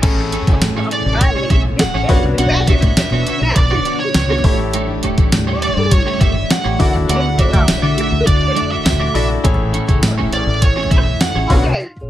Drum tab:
CC |x---------------|----------------|----------------|----------------|
HH |x-xxx-x-x-x-x-o-|x-xxx-x-x-x-x-o-|x-xxx-x-x-x-x-o-|x-xxx-x-x-x-x-o-|
TB |----x-------x---|----x-------x---|----x-------x---|----x-------x---|
SD |----o-------o---|----o-------o---|----o-------o---|----o-------o---|
BD |o--o----o-o---o-|--oo----o-----o-|---o----o-o---o-|--oo----o-------|

CC |----------------|
HH |x-xxx-x-x-x-x-o-|
TB |----x-------x---|
SD |----o-------o---|
BD |o--o----o-o---o-|